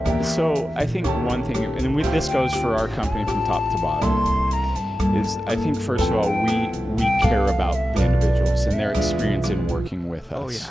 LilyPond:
<<
  \new Staff \with { instrumentName = "Flute" } { \time 4/4 \key c \major \tempo 4 = 122 e''4. r2 r8 | r8 g''4 r8 a''2 | c'''4 bes''8 a''2 r8 | r8 g''4 r8 g''8 f''4 e''8 |
d''4. e''4. r4 | }
  \new Staff \with { instrumentName = "Grand piano" } { \time 4/4 \key c \major <bes' d'' e'' g''>2 <ais cis'' g'' a''>2 | <c'' e'' f'' g''>1 | <d'' e'' a''>1 | <a' b' g'' e'''>1 |
<a' b' d'' f''>2 <f' gis' b' d''>2 | }
  \new Staff \with { instrumentName = "Nylon-string guitar" } { \time 4/4 \key c \major << { <bes d' g'>2 <a cis' g'>4 <a cis' g'>4 | <c' f' g'>8 r8 <c' f' g'>4. <c' f' g'>4. | <bes e' a'>2 <bes e' a'>4 <bes e' a'>4 | <b e' a'>8 r8 <b e' a'>4. <b a'>4. |
<a d' f'>4. r8 <gis d' f'>8 r8 <gis d' f'>8 r8 | } \\ { e2 dis2 | d2 a,2 | c2 g,2 | f2 c2 |
b,2 e2 | } >> }
  \new Staff \with { instrumentName = "Upright bass" } { \clef bass \time 4/4 \key c \major e,4. bes,8 dis,8 ais,,4. | d,4. a,,8 a,,8 a,,4. | c,4. g,8 g,8 g,4. | f,4. c,8 c,8 c,4. |
b,,4. f,8 e,8 b,,4. | }
  \new DrumStaff \with { instrumentName = "Drums" } \drummode { \time 4/4 <hh bd ss>8 hh8 hh8 hh8 <hh bd ss>8 hh8 <hh ss>8 <hh bd>8 | <hh bd>8 hh8 <hh ss>8 hh8 <hh bd>8 <hh ss>8 hh8 hh8 | <hh bd ss>8 hh8 hh8 hh8 <hh bd ss>8 hh8 <hh ss>8 hh8 | <hh bd>8 hh8 <hh ss>8 hh8 <hh bd>8 <hh ss>8 hh8 hh8 |
<hh bd ss>8 hh8 hh8 hh8 <hh bd ss>8 hh8 <hh ss>8 <hh bd>8 | }
>>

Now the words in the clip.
so I think one thing, and we, this goes for our company from top to bottom, is I think first of all we we care about the individuals and their experience in working with oh, us.